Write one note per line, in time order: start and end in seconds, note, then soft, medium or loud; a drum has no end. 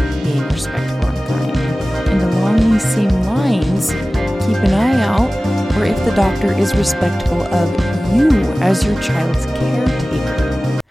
0.00 0.16 C2 loud
0.00 4.10 C3 medium
0.00 0.67 D3 medium
0.00 0.67 D#3 medium
0.00 0.67 G3 medium
0.00 10.80 G3 medium
0.00 0.67 A#3 medium
0.00 4.10 A#3 medium
0.00 4.10 C4 medium
0.00 0.12 D#4 medium
0.00 0.11 A#4 medium
0.00 4.10 A#4 medium
0.00 0.10 C5 medium
0.00 4.10 D#5 medium
0.12 muted clean electric guitar stroke soft
0.12 closed hi-hat medium
0.12 muted conga soft
0.24 0.42 C3 medium
0.24 muted clean electric guitar stroke soft
0.24 open hi-hat medium
0.38 0.48 D#4 soft
0.38 0.48 A#4 medium
0.38 0.48 C5 medium
0.38 closed hi-hat soft
0.50 0.67 G1 medium
0.50 kick loud
0.50 snare loud
0.50 muted conga soft
0.50 high conga medium
0.64 0.75 D#4 medium
0.64 0.76 A#4 medium
0.64 0.76 C5 medium
0.64 closed hi-hat soft
0.76 1.04 C3 medium
0.76 0.87 D#4 medium
0.76 0.87 A#4 medium
0.76 0.87 C5 medium
0.76 open hi-hat medium
0.76 low conga medium
0.88 muted clean electric guitar stroke soft
0.88 closed hi-hat medium
1.02 1.19 C2 medium
1.02 muted clean electric guitar stroke soft
1.02 kick loud
1.02 closed hi-hat medium
1.02 muted conga soft
1.16 muted clean electric guitar stroke soft
1.16 closed hi-hat soft
1.28 1.45 C3 medium
1.28 1.80 D3 medium
1.28 1.80 D#3 medium
1.28 1.80 G3 medium
1.28 1.80 A#3 medium
1.28 open hi-hat medium
1.42 muted clean electric guitar stroke soft
1.42 closed hi-hat soft
1.54 1.71 C3 loud
1.54 1.68 D#4 medium
1.54 1.68 A#4 loud
1.54 1.67 C5 medium
1.54 kick loud
1.54 snare loud
1.54 muted conga soft
1.68 muted clean electric guitar stroke soft
1.68 closed hi-hat soft
1.68 muted conga soft
1.68 high conga medium
1.80 1.98 A#1 medium
1.80 muted clean electric guitar stroke soft
1.80 open hi-hat medium
1.80 high conga medium
1.80 low conga medium
1.93 2.04 D#4 soft
1.93 2.04 A#4 medium
1.93 2.03 C5 medium
1.93 closed hi-hat soft
2.06 2.23 C2 loud
2.06 2.74 D#3 medium
2.06 2.75 G3 medium
2.06 2.75 A#3 medium
2.06 2.19 D#4 medium
2.06 2.75 F4 medium
2.06 2.19 A#4 medium
2.06 2.19 C5 medium
2.06 kick loud
2.06 closed hi-hat medium
2.06 muted conga soft
2.19 muted clean electric guitar stroke soft
2.19 closed hi-hat medium
2.32 2.49 C3 medium
2.32 muted clean electric guitar stroke soft
2.32 open hi-hat medium
2.45 2.56 D#4 soft
2.45 2.56 A#4 medium
2.45 2.55 C5 medium
2.45 closed hi-hat soft
2.57 2.75 G1 medium
2.57 muted clean electric guitar stroke soft
2.57 kick loud
2.57 snare loud
2.57 muted conga soft
2.57 high conga medium
2.71 2.82 D#4 medium
2.71 2.82 A#4 medium
2.71 2.83 C5 medium
2.71 closed hi-hat soft
2.71 muted conga soft
2.83 3.01 C3 medium
2.83 2.94 D#4 medium
2.83 2.94 A#4 medium
2.83 2.94 C5 medium
2.83 open hi-hat medium
2.83 low conga medium
2.96 muted clean electric guitar stroke soft
2.96 closed hi-hat soft
3.10 3.27 C2 loud
3.10 muted clean electric guitar stroke soft
3.10 kick loud
3.10 closed hi-hat medium
3.22 muted clean electric guitar stroke soft
3.22 closed hi-hat medium
3.22 muted conga soft
3.36 3.53 C3 medium
3.36 3.88 D3 medium
3.36 3.87 D#3 medium
3.36 3.87 G3 medium
3.36 3.88 A#3 medium
3.36 open hi-hat medium
3.49 muted clean electric guitar stroke soft
3.49 closed hi-hat soft
3.62 3.79 C3 medium
3.62 kick loud
3.62 snare loud
3.75 muted clean electric guitar stroke soft
3.75 closed hi-hat soft
3.75 high conga medium
3.88 4.05 F1 medium
3.88 4.01 D#4 medium
3.88 4.01 A#4 loud
3.88 4.00 C5 medium
3.88 open hi-hat medium
3.88 high conga medium
3.88 low conga medium
4.01 muted clean electric guitar stroke soft
4.01 closed hi-hat soft
4.13 4.31 G1 loud
4.13 8.26 F3 medium
4.13 4.82 F3 medium
4.13 4.82 G3 medium
4.13 4.21 A#3 medium
4.13 8.26 C4 medium
4.13 8.26 D4 medium
4.13 4.83 D4 medium
4.13 4.27 F4 medium
4.13 4.27 G4 medium
4.13 8.26 C5 medium
4.13 4.26 C5 medium
4.13 8.26 F5 loud
4.13 kick medium
4.13 closed hi-hat medium
4.13 muted conga soft
4.21 4.86 C4 medium
4.27 muted clean electric guitar stroke soft
4.27 closed hi-hat medium
4.40 4.66 G2 medium
4.40 muted clean electric guitar stroke soft
4.40 open hi-hat medium
4.53 4.64 F4 soft
4.53 4.63 G4 soft
4.53 4.63 C5 soft
4.53 closed hi-hat soft
4.66 4.83 D2 medium
4.66 muted clean electric guitar stroke soft
4.66 kick loud
4.66 snare loud
4.66 muted conga soft
4.66 high conga medium
4.79 4.91 F4 medium
4.79 4.92 G4 medium
4.79 4.92 C5 medium
4.79 closed hi-hat soft
4.79 muted conga soft
4.92 5.09 G2 medium
4.92 5.02 F4 medium
4.92 5.03 G4 medium
4.92 5.03 C5 medium
4.92 open hi-hat medium
4.92 low conga medium
5.04 closed hi-hat medium
5.18 5.35 G1 loud
5.18 muted clean electric guitar stroke soft
5.18 kick loud
5.18 closed hi-hat medium
5.18 muted conga soft
5.32 muted clean electric guitar stroke soft
5.32 closed hi-hat medium
5.44 5.61 G2 medium
5.44 5.95 F3 medium
5.44 5.95 G3 medium
5.44 5.96 C4 medium
5.44 5.96 D4 medium
5.44 open hi-hat medium
5.57 muted clean electric guitar stroke soft
5.57 closed hi-hat soft
5.70 5.87 G2 medium
5.70 5.83 F4 medium
5.70 5.83 G4 medium
5.70 5.82 C5 medium
5.70 kick loud
5.70 snare loud
5.70 muted conga soft
5.84 muted clean electric guitar stroke soft
5.84 closed hi-hat soft
5.84 muted conga soft
5.84 high conga medium
5.96 6.13 F1 medium
5.96 muted clean electric guitar stroke soft
5.96 open hi-hat medium
5.96 high conga medium
5.96 low conga medium
6.09 6.20 F4 soft
6.09 6.19 G4 soft
6.09 6.19 C5 medium
6.09 closed hi-hat soft
6.21 6.39 G1 loud
6.21 6.90 F3 medium
6.21 6.90 G3 medium
6.21 6.90 C4 medium
6.21 6.91 D4 medium
6.21 6.35 F4 medium
6.21 6.35 G4 medium
6.21 6.35 C5 medium
6.21 kick loud
6.21 closed hi-hat medium
6.21 muted conga soft
6.21 low conga medium
6.35 muted clean electric guitar stroke soft
6.35 closed hi-hat medium
6.48 6.65 G2 medium
6.48 muted clean electric guitar stroke soft
6.48 open hi-hat medium
6.61 6.72 F4 soft
6.61 6.71 G4 medium
6.61 6.71 C5 soft
6.61 closed hi-hat soft
6.74 6.91 D2 medium
6.74 muted clean electric guitar stroke soft
6.74 kick loud
6.74 snare loud
6.74 muted conga soft
6.74 high conga medium
6.87 6.99 F4 medium
6.87 7.00 G4 medium
6.87 7.00 C5 medium
6.87 closed hi-hat soft
6.87 muted conga soft
7.01 7.17 G2 medium
7.01 7.10 F4 medium
7.01 7.11 G4 soft
7.01 7.11 C5 medium
7.01 open hi-hat medium
7.01 low conga medium
7.12 muted clean electric guitar stroke soft
7.12 closed hi-hat medium
7.26 7.43 G1 medium
7.26 muted clean electric guitar stroke soft
7.26 kick loud
7.26 closed hi-hat medium
7.26 muted conga soft
7.39 muted clean electric guitar stroke soft
7.39 closed hi-hat soft
7.51 7.69 G2 loud
7.51 8.03 F3 medium
7.51 8.03 G3 medium
7.51 8.03 C4 medium
7.51 7.59 C#4 medium
7.51 open hi-hat medium
7.59 8.07 D4 medium
7.66 muted clean electric guitar stroke medium
7.66 closed hi-hat soft
7.78 7.95 G2 medium
7.78 7.91 F4 medium
7.78 7.91 G4 medium
7.78 7.90 C5 medium
7.78 kick loud
7.78 snare loud
7.78 muted conga soft
7.92 muted clean electric guitar stroke soft
7.92 closed hi-hat soft
7.92 muted conga soft
7.92 high conga medium
8.04 8.21 A#1 medium
8.04 muted clean electric guitar stroke soft
8.04 open hi-hat medium
8.04 high conga medium
8.04 low conga medium
8.18 8.28 F4 soft
8.18 8.28 G4 medium
8.18 8.27 C5 medium
8.18 closed hi-hat soft
8.29 8.47 C2 medium
8.29 10.80 C3 medium
8.29 8.99 D3 medium
8.29 8.98 D#3 medium
8.29 8.98 G3 medium
8.29 8.98 A#3 medium
8.29 10.80 A#3 medium
8.29 10.80 C4 medium
8.29 8.43 D#4 medium
8.29 10.80 A#4 medium
8.29 8.42 A#4 medium
8.29 8.42 C5 medium
8.29 10.80 D#5 medium
8.29 10.80 D#5 loud
8.29 kick loud
8.29 closed hi-hat medium
8.29 muted conga soft
8.43 muted clean electric guitar stroke soft
8.43 closed hi-hat medium
8.55 8.74 C3 medium
8.55 muted clean electric guitar stroke soft
8.55 open hi-hat medium
8.69 8.80 D#4 soft
8.69 8.79 A#4 soft
8.69 8.79 C5 soft
8.69 closed hi-hat soft
8.82 8.99 G1 medium
8.82 muted clean electric guitar stroke soft
8.82 kick loud
8.82 snare loud
8.82 muted conga soft
8.82 high conga medium
8.95 9.07 D#4 medium
8.95 9.08 A#4 medium
8.95 9.08 C5 medium
8.95 closed hi-hat soft
8.95 muted conga soft
9.08 9.36 C3 loud
9.08 9.18 D#4 medium
9.08 9.19 A#4 medium
9.08 9.19 C5 medium
9.08 open hi-hat medium
9.08 low conga medium
9.20 muted clean electric guitar stroke soft
9.20 closed hi-hat medium
9.34 9.51 C2 medium
9.34 muted clean electric guitar stroke soft
9.34 kick loud
9.34 closed hi-hat medium
9.34 muted conga soft
9.47 muted clean electric guitar stroke soft
9.47 closed hi-hat medium
9.47 muted conga soft
9.60 9.77 C3 medium
9.60 10.11 D#3 medium
9.60 10.11 G3 medium
9.60 10.12 A#3 medium
9.60 10.12 C4 medium
9.60 open hi-hat medium
9.73 muted clean electric guitar stroke soft
9.73 closed hi-hat soft
9.86 10.04 C3 loud
9.86 9.99 D#4 medium
9.86 9.98 A#4 medium
9.86 9.98 C5 loud
9.86 kick loud
9.86 snare loud
9.86 muted conga soft
9.99 muted clean electric guitar stroke soft
9.99 closed hi-hat soft
9.99 muted conga soft
9.99 high conga medium
10.11 10.29 A#1 medium
10.11 muted clean electric guitar stroke soft
10.11 open hi-hat medium
10.11 high conga medium
10.11 low conga medium
10.25 10.36 D#4 soft
10.25 10.35 A#4 medium
10.25 10.35 C5 medium
10.25 closed hi-hat soft
10.38 10.56 C2 medium
10.38 10.80 D3 loud
10.38 10.80 D#3 medium
10.38 10.80 G3 medium
10.38 10.80 A#3 medium
10.38 10.51 D#4 medium
10.38 10.51 A#4 medium
10.38 10.50 C5 medium
10.38 kick loud
10.38 closed hi-hat medium
10.51 muted clean electric guitar stroke soft
10.51 closed hi-hat soft
10.51 muted conga soft
10.64 10.80 C3 medium
10.64 muted clean electric guitar stroke soft
10.64 open hi-hat medium
10.77 10.80 C5 medium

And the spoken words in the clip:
being respectful and kind. And along these same lines, keep an eye out for if the doctor is respectful of you as your child's caretaker.